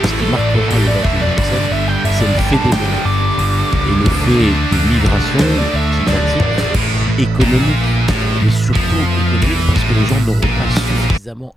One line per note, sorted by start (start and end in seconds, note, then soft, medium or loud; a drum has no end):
0.00 0.26 A1 medium
0.00 0.69 A2 medium
0.00 0.70 E3 loud
0.00 1.34 A3 medium
0.00 0.70 A3 loud
0.00 1.34 E4 medium
0.00 1.34 B4 medium
0.00 open hi-hat medium
0.04 0.21 E4 medium
0.04 snare loud
0.21 0.37 A4 loud
0.36 0.60 A1 medium
0.36 0.53 D5 loud
0.54 0.71 A4 loud
0.70 0.94 A1 loud
0.70 1.03 A2 medium
0.70 1.03 E3 medium
0.70 1.04 A3 medium
0.70 0.89 G4 loud
0.70 open hi-hat medium
0.87 1.04 D5 loud
1.03 1.27 E1 medium
1.03 1.36 A2 medium
1.03 1.36 E3 medium
1.03 1.36 A3 medium
1.03 1.20 E5 loud
1.03 kick medium
1.21 1.37 D5 loud
1.37 1.61 G1 medium
1.37 2.03 G2 loud
1.37 2.03 D3 loud
1.37 2.05 G3 loud
1.37 4.04 G3 medium
1.37 6.70 D4 medium
1.37 6.70 A4 medium
1.37 1.52 D5 loud
1.37 kick loud
1.37 open hi-hat medium
1.53 1.70 D5 loud
1.71 1.94 G1 medium
1.71 1.88 E5 loud
1.88 2.05 G5 medium
2.04 2.49 G1 medium
2.04 2.37 G2 medium
2.04 2.37 D3 loud
2.04 2.39 G3 loud
2.04 2.20 E5 loud
2.04 open hi-hat medium
2.20 2.37 D5 loud
2.38 2.70 G2 medium
2.38 2.70 D3 medium
2.38 2.71 G3 medium
2.38 2.53 G5 loud
2.38 kick medium
2.38 snare soft
2.54 2.71 A5 loud
2.71 2.94 G1 loud
2.71 3.38 G2 loud
2.71 3.38 D3 loud
2.71 3.39 G3 loud
2.71 3.05 G5 loud
2.71 snare loud
2.71 open hi-hat medium
3.05 3.28 G1 medium
3.05 5.03 D6 loud
3.37 3.60 G1 loud
3.37 3.71 G2 medium
3.37 3.72 D3 medium
3.37 3.72 G3 loud
3.37 open hi-hat medium
3.72 3.95 C#2 medium
3.72 4.04 G2 medium
3.72 4.04 D3 medium
3.72 4.05 G3 loud
3.72 kick medium
4.04 4.29 D2 loud
4.04 4.72 D3 loud
4.04 4.72 A3 loud
4.04 4.73 D4 loud
4.04 6.70 E5 medium
4.04 kick loud
4.04 open hi-hat medium
4.40 4.62 D2 medium
4.72 5.18 D2 medium
4.72 5.07 D3 medium
4.72 5.07 A3 medium
4.72 5.07 D4 loud
4.72 open hi-hat medium
5.06 5.40 D3 medium
5.06 5.40 A3 medium
5.06 5.41 D4 medium
5.06 kick medium
5.39 5.62 D2 loud
5.39 6.07 D3 loud
5.39 6.07 A3 loud
5.39 6.07 D4 loud
5.39 5.57 C5 loud
5.39 snare loud
5.39 open hi-hat medium
5.58 5.76 D5 medium
5.73 5.96 D2 medium
5.73 6.07 E5 medium
6.07 6.30 D2 loud
6.07 6.40 D3 medium
6.07 6.41 A3 medium
6.07 6.41 D4 medium
6.07 6.73 D5 loud
6.07 snare medium
6.40 6.63 A1 medium
6.40 6.73 D3 loud
6.40 6.73 A3 loud
6.40 6.73 D4 loud
6.40 mid tom loud
6.58 snare medium
6.74 7.06 A1 medium
6.74 7.06 A2 loud
6.74 11.18 A3 medium
6.74 11.18 B4 medium
6.74 11.18 E5 medium
6.74 kick loud
6.74 crash loud
7.07 7.39 A1 medium
7.07 7.34 A2 medium
7.41 8.04 A#1 medium
7.41 8.07 A#2 loud
7.41 kick loud
7.41 open hi-hat medium
8.08 8.39 A1 medium
8.08 8.41 A2 loud
8.08 kick loud
8.08 snare loud
8.08 open hi-hat medium
8.42 8.73 A1 medium
8.42 8.69 A2 medium
8.75 9.38 F2 loud
8.75 9.42 F3 loud
8.75 kick loud
8.75 open hi-hat medium
9.42 9.73 E2 loud
9.42 9.75 E3 loud
9.42 kick loud
9.42 open hi-hat medium
9.75 10.07 A1 medium
9.75 10.08 A2 loud
9.75 kick loud
10.08 10.40 A1 medium
10.08 10.37 A2 medium
10.08 open hi-hat medium
10.42 11.06 A#1 medium
10.42 11.09 A#2 medium
10.42 kick loud
10.76 snare loud
10.76 open hi-hat medium
11.10 11.18 E2 medium
11.10 11.18 E3 loud
11.10 kick loud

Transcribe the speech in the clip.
ce qui marquera le 21e siècle, c'est le fait démographique et le fait des migrations climatiques, économiques, mais surtout économiques parce que les gens n'auront pas suffisamment